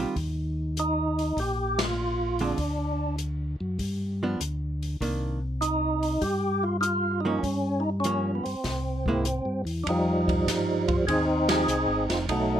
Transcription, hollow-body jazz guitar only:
0.00 0.14 D#3 medium
0.00 0.14 G3 medium
0.00 0.14 C4 medium
0.00 0.15 F4 medium
2.40 2.57 D3 medium
2.40 2.57 G#3 medium
2.40 2.57 C4 medium
2.40 2.57 F4 medium
4.23 4.39 F3 medium
4.23 4.39 B3 medium
4.23 4.40 D4 medium
5.01 5.38 D#3 soft
5.01 5.39 A#3 medium
5.01 5.39 D4 medium
7.25 7.42 F3 medium
7.25 7.42 A#3 medium
7.25 7.43 C#4 medium
8.05 8.42 F3 medium
8.05 8.42 A#3 medium
8.05 8.43 C#4 medium
9.08 9.24 G#3 medium
9.08 9.25 A#3 medium
9.08 9.25 E4 medium
11.49 11.66 F3 medium
11.49 11.67 G#3 medium
11.49 11.67 D#4 medium
11.49 11.67 G4 medium

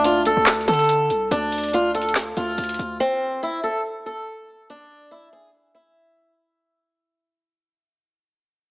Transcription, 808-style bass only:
0.00 0.34 D2 loud
0.37 0.67 D2 loud
0.68 1.12 D3 loud
1.10 1.30 C2 loud
1.31 2.33 D2 loud
2.37 2.57 D2 loud
2.58 2.78 D2 loud
2.79 2.99 D2 loud

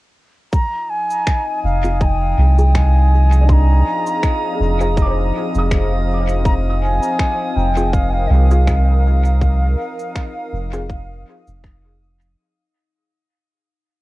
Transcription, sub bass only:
1.64 2.35 F1 loud
2.38 3.83 C2 medium
4.60 5.31 F1 loud
5.55 6.99 F1 loud
7.56 8.27 F1 medium
8.30 9.75 C2 loud
10.53 11.24 F1 loud
11.48 12.35 F1 medium

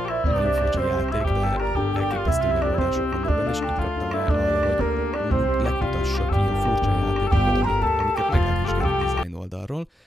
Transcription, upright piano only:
0.09 0.23 A#4 soft
0.09 0.22 C5 soft
0.09 0.23 D5 medium
0.26 0.59 C4 medium
0.43 0.58 G4 soft
0.43 0.59 C5 soft
0.43 0.60 E5 medium
0.60 0.88 G4 soft
0.60 0.88 C5 soft
0.60 0.88 E5 medium
0.77 1.10 G3 medium
0.95 1.09 G4 soft
0.95 1.09 C5 soft
0.95 1.10 E5 soft
1.10 1.24 G4 soft
1.10 1.24 C5 soft
1.10 1.24 E5 soft
1.27 1.60 G3 medium
1.44 1.59 G4 medium
1.44 1.60 A#4 soft
1.44 1.60 D5 medium
1.61 1.88 G4 medium
1.61 1.89 A#4 medium
1.61 1.89 D5 medium
1.77 2.10 D3 medium
1.96 2.10 G4 soft
1.96 2.11 A#4 soft
1.96 2.11 D5 medium
2.12 2.25 G4 soft
2.12 2.25 A#4 soft
2.12 2.25 D5 medium
2.28 2.61 C3 medium
2.47 2.61 C4 soft
2.47 2.61 E4 soft
2.47 2.62 G4 medium
2.62 2.90 C4 soft
2.62 2.90 E4 soft
2.62 2.91 G4 medium
2.79 3.12 G3 medium
2.95 3.10 C4 medium
2.95 3.11 E4 soft
2.95 3.11 G4 soft
3.12 3.25 C4 soft
3.12 3.26 E4 soft
3.12 3.26 G4 soft
3.28 3.62 D3 medium
3.46 3.60 D4 soft
3.46 3.61 F4 soft
3.46 3.61 A4 soft
3.61 3.90 D4 soft
3.61 3.90 F4 soft
3.61 3.90 A4 medium
3.79 4.13 A3 medium
3.97 4.12 D4 soft
3.97 4.12 F4 soft
3.97 4.12 A4 soft
4.14 4.27 D4 soft
4.14 4.27 F4 soft
4.14 4.27 A4 soft
4.30 4.64 D3 medium
4.47 4.60 A#3 soft
4.47 4.61 D4 soft
4.47 4.61 G4 medium
4.62 4.90 A#3 medium
4.62 4.91 D4 medium
4.62 4.91 G4 medium
4.79 5.13 D3 medium
4.98 5.12 A#3 soft
4.98 5.13 D4 soft
4.98 5.13 G4 soft
5.13 5.27 A#3 soft
5.13 5.28 D4 soft
5.13 5.28 G4 medium
5.30 5.64 C3 medium
5.48 5.63 C4 soft
5.48 5.63 E4 soft
5.48 5.64 G4 medium
5.64 5.92 C4 soft
5.64 5.92 E4 soft
5.64 5.93 G4 medium
5.81 6.15 G3 medium
5.98 6.14 C4 soft
5.98 6.15 E4 soft
5.98 6.15 G4 medium
6.16 6.29 C4 soft
6.16 6.29 E4 soft
6.16 6.29 G4 medium
6.32 6.65 G3 medium
6.51 6.65 D4 medium
6.51 6.66 G4 soft
6.51 6.66 A#4 medium
6.67 6.94 D4 soft
6.67 6.94 G4 soft
6.67 6.95 A#4 medium
6.83 7.16 D3 medium
7.01 7.15 D4 soft
7.01 7.15 G4 soft
7.01 7.16 A#4 soft
7.16 7.29 D4 soft
7.16 7.30 G4 soft
7.16 7.30 A#4 medium
7.33 8.30 G3 medium
7.67 7.82 G4 medium
7.67 7.82 A4 medium
7.67 8.01 A#4 medium
7.83 8.17 A#3 medium
7.83 8.15 G4 medium
7.83 8.15 A4 medium
8.17 8.33 G4 medium
8.17 8.33 A4 soft
8.17 8.33 A#4 medium
8.33 9.23 F3 medium
8.67 8.82 F4 medium
8.67 8.82 G4 medium
8.67 8.83 A4 medium
8.83 9.16 F4 medium
8.83 9.17 G4 medium
8.83 9.17 A4 medium
9.18 9.23 F4 medium
9.18 9.23 G4 soft
9.18 9.23 A4 medium

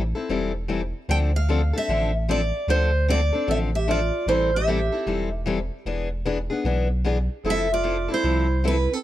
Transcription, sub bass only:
0.00 0.13 A1 medium
0.29 0.93 E1 medium
1.09 1.72 D2 medium
1.88 2.52 A1 medium
2.67 3.31 D2 medium
3.48 4.11 A1 medium
4.26 4.90 A1 medium
5.06 5.70 E1 medium
5.85 6.49 E1 medium
6.64 7.28 B1 medium
7.44 8.08 F1 medium
8.24 8.87 C2 medium

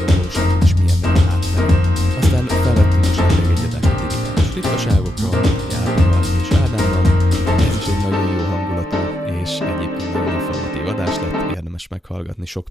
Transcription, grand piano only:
0.00 0.32 F3 loud
0.00 0.32 A#3 medium
0.00 0.32 C4 medium
0.00 0.32 D#4 medium
0.00 0.33 A#4 loud
0.35 0.50 F3 medium
0.35 0.50 A#3 medium
0.35 0.50 C4 medium
0.35 0.50 D#4 medium
0.35 0.50 A#4 loud
1.03 1.54 F3 medium
1.03 1.54 A#3 medium
1.03 1.54 C4 medium
1.03 1.54 D#4 medium
1.03 1.54 C5 medium
1.57 1.67 F3 medium
1.57 1.67 A#3 medium
1.57 1.68 C4 medium
1.57 1.68 D#4 medium
1.57 1.68 A#4 medium
1.69 2.46 F3 medium
1.69 2.47 A#3 medium
1.69 2.47 C4 medium
1.69 2.47 D#4 medium
1.69 2.47 C5 loud
2.49 2.71 F3 medium
2.49 2.72 A#3 medium
2.49 2.72 C4 medium
2.49 2.72 D#4 medium
2.49 2.72 A#4 loud
2.76 3.14 F3 medium
2.76 3.14 A#3 medium
2.76 3.15 C4 medium
2.76 3.15 D#4 medium
2.76 3.15 A#4 loud
3.18 3.55 F3 medium
3.18 3.55 A#3 medium
3.18 3.55 C4 medium
3.18 3.55 D#4 medium
3.18 3.56 A4 loud
3.83 4.61 F3 loud
3.83 4.61 A#3 medium
3.83 4.61 C4 medium
3.83 4.61 D4 medium
3.83 4.62 G4 loud
4.64 4.79 F3 medium
4.64 4.79 A#3 medium
4.64 4.79 C4 medium
4.64 4.79 D4 medium
4.64 4.79 G4 loud
5.32 5.82 F3 medium
5.32 5.82 A#3 medium
5.32 5.82 C4 medium
5.32 5.83 D4 medium
5.32 5.83 A#4 medium
5.86 5.96 F3 medium
5.86 5.96 A#3 medium
5.86 5.96 C4 medium
5.86 5.96 D4 medium
5.86 5.96 G4 medium
5.97 6.75 F3 medium
5.97 6.75 A#3 medium
5.97 6.76 C4 medium
5.97 6.76 D#4 medium
5.97 6.76 C5 loud
6.78 7.00 F3 medium
6.78 7.00 A#3 medium
6.78 7.00 C4 medium
6.78 7.01 D#4 medium
6.78 7.01 A#4 loud
7.05 7.43 F3 medium
7.05 7.43 A#3 medium
7.05 7.43 C4 medium
7.05 7.43 D#4 medium
7.05 7.43 A#4 loud
7.46 8.09 F3 medium
7.46 8.09 A#3 medium
7.46 8.09 C4 medium
7.46 8.10 D#4 medium
7.46 8.10 A4 loud
8.11 8.89 G3 medium
8.11 8.89 C4 medium
8.11 8.90 D4 medium
8.11 8.90 D#4 medium
8.11 8.90 A4 loud
8.92 9.07 G3 medium
8.92 9.07 C4 medium
8.92 9.07 D4 medium
8.92 9.07 D#4 medium
8.92 9.08 A4 medium
9.61 10.11 G3 medium
9.61 10.11 C4 medium
9.61 10.11 D4 medium
9.61 10.11 D#4 medium
9.61 10.11 C5 medium
10.14 10.24 G3 medium
10.14 10.25 C4 medium
10.14 10.25 D4 medium
10.14 10.25 D#4 medium
10.14 10.25 A4 medium
10.26 11.03 G3 medium
10.26 11.04 C4 medium
10.26 11.04 D4 medium
10.26 11.04 D#4 medium
10.26 11.05 C5 medium
11.06 11.29 G3 medium
11.06 11.29 C4 medium
11.06 11.29 D4 medium
11.06 11.29 D#4 medium
11.06 11.29 A4 medium
11.33 11.54 G3 medium
11.33 11.54 C4 medium
11.33 11.54 D4 medium
11.33 11.54 D#4 medium
11.33 11.54 A4 medium

